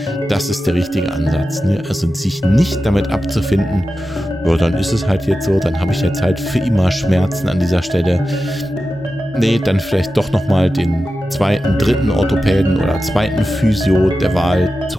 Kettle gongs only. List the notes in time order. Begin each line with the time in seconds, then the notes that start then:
Already playing: C#3
0.07 C#4
0.67 D4
1.26 C#3
1.85 D4
2.43 C#4
2.48 C#2
3.01 D4
4.16 D4
4.73 C#4
5.31 D4
5.89 C#3
6.46 D4
7.04 C#4
7.61 D4
8.19 C#3
8.76 D4
9.34 C#4
9.91 D4
10.49 C#3
11.07 D4
11.64 C#4
11.69 C#2
12.22 D4
13.38 D4
13.95 C#4
14.53 D4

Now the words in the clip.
das ist der richtige Ansatz. Ne? Also sich nicht damit abzufinden, ja, dann ist es halt jetzt so, dann habe ich jetzt halt für immer Schmerzen an dieser Stelle. Nee, dann vielleicht doch nochmal den zweiten, dritten Orthopäden oder zweiten Physio der Wahl zu